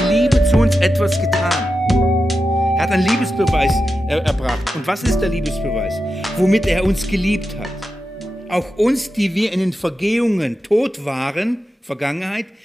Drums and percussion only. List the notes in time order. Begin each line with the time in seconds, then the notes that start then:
0.32 kick, closed hi-hat
0.54 kick
0.72 closed hi-hat
1.12 closed hi-hat
1.33 cross-stick
1.52 clap, closed hi-hat
1.90 kick, closed hi-hat
2.30 closed hi-hat
3.09 clap, closed hi-hat
3.47 kick, closed hi-hat
3.70 kick
3.88 closed hi-hat
4.28 kick, closed hi-hat
4.49 cross-stick
4.67 clap, closed hi-hat
5.05 kick, closed hi-hat
5.46 closed hi-hat
6.25 clap, closed hi-hat
6.63 kick, closed hi-hat
6.85 kick
7.04 closed hi-hat
7.44 closed hi-hat
7.65 cross-stick
7.83 clap, closed hi-hat
8.21 closed hi-hat
8.61 kick, closed hi-hat
9.40 clap, closed hi-hat
9.79 kick, closed hi-hat
10.01 kick
10.20 closed hi-hat
10.59 kick, closed hi-hat
10.81 cross-stick
10.99 clap, closed hi-hat
11.37 kick, closed hi-hat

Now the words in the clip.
Liebe zu uns etwas getan. Er hat einen Liebesbeweis erbracht. Und was ist der Liebesbeweis? Womit er uns geliebt hat. Auch uns, die wir in den Vergehungen tot waren, Vergangenheit,